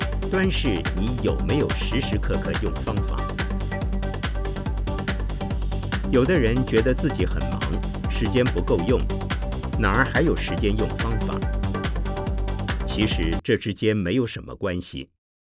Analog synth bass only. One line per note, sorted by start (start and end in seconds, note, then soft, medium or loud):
0.12 0.20 G1 medium
0.22 0.31 G1 loud
0.33 0.41 G1 medium
0.55 0.62 G1 medium
0.65 0.73 G1 loud
0.76 0.83 G1 medium
0.97 1.04 G1 medium
1.07 1.15 G1 loud
1.18 1.26 G1 medium
1.39 1.47 G1 medium
1.49 1.58 G2 loud
1.60 1.68 G1 medium
1.81 1.89 G1 medium
1.91 2.00 G1 loud
2.03 2.10 F1 medium
2.24 2.31 G1 medium
2.34 2.42 G1 loud
2.45 2.52 G1 medium
2.66 2.73 C2 medium
2.76 2.84 C2 loud
2.87 2.95 C2 medium
3.08 3.16 G1 medium
3.18 3.27 G1 loud
3.29 3.37 G1 medium
3.50 3.58 G1 medium
3.60 3.69 G1 loud
3.72 3.79 G1 medium
3.93 4.00 G1 medium
4.03 4.11 G1 loud
4.14 4.21 G1 medium
4.35 4.42 G1 medium
4.45 4.53 G1 loud
4.56 4.64 G1 loud
4.77 4.85 G1 medium
4.87 4.96 G1 loud
4.98 5.06 G1 medium
5.19 5.27 G1 medium
5.29 5.38 G1 loud
5.41 5.48 F1 medium
5.62 5.69 G1 medium
5.72 5.80 G1 loud
5.83 5.90 G1 medium
6.04 6.11 C2 medium
6.14 6.22 C2 loud
6.25 6.33 C2 loud
6.46 6.54 G1 medium
6.56 6.65 G1 loud
6.67 6.75 G1 medium
6.88 6.96 G1 medium
6.98 7.07 G1 loud
7.10 7.17 G1 medium
7.31 7.38 G1 medium
7.41 7.49 G1 loud
7.52 7.59 G1 medium
7.73 7.81 G1 medium
7.83 7.91 G1 loud
7.94 8.02 G1 medium
8.15 8.23 G1 medium
8.25 8.34 G2 loud
8.36 8.44 G1 medium
8.57 8.65 G1 medium
8.68 8.76 G1 loud
8.79 8.86 F1 medium
9.00 9.07 G1 medium
9.10 9.18 G1 loud
9.21 9.28 G1 medium
9.42 9.50 C2 medium
9.52 9.60 C2 loud
9.63 9.71 C2 medium
9.84 9.92 G1 medium
9.94 10.03 G1 loud
10.05 10.13 G1 medium
10.27 10.34 G1 medium
10.37 10.45 G1 loud
10.48 10.55 G1 medium
10.69 10.76 G1 medium
10.79 10.87 G1 loud
10.90 10.97 G1 medium
11.11 11.19 G1 medium
11.21 11.29 G1 loud
11.32 11.40 G1 medium
11.53 11.61 G1 medium
11.63 11.72 G2 loud
11.74 11.82 G1 medium
11.95 12.03 G1 medium
12.05 12.14 G1 loud
12.16 12.24 F1 medium
12.38 12.45 G1 medium
12.48 12.56 G1 loud
12.59 12.67 G1 medium
12.80 12.88 C2 medium
12.90 12.99 C2 loud
13.01 13.09 C2 medium
13.22 13.30 G1 medium
13.33 13.39 G1 loud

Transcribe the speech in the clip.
端视你有没有时时刻刻用方法。有的人觉得自己很忙，时间不够用，哪儿还有时间用方法？其实这之间没有什么关系。